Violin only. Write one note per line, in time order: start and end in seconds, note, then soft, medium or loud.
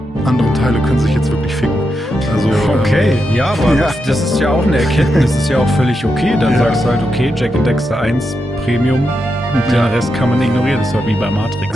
0.19 0.69 A4 medium
0.68 1.06 G4 medium
1.06 1.17 C5 medium
1.16 1.63 A#4 medium
1.64 2.14 A#4 medium
2.13 2.63 D5 medium
2.62 3.14 C5 medium
3.12 3.60 D#5 medium
3.60 4.11 D#5 medium
4.10 4.60 C5 loud
4.59 4.84 A#4 medium
4.82 5.08 A4 medium
5.07 5.32 A#4 medium
5.31 5.57 D5 medium
5.55 6.05 G5 medium
6.06 7.50 F#5 loud
8.03 8.54 D5 medium
8.52 10.02 F5 medium
10.01 10.50 G5 medium
10.51 10.78 G5 medium
10.77 11.02 A5 medium
11.01 11.72 A#5 medium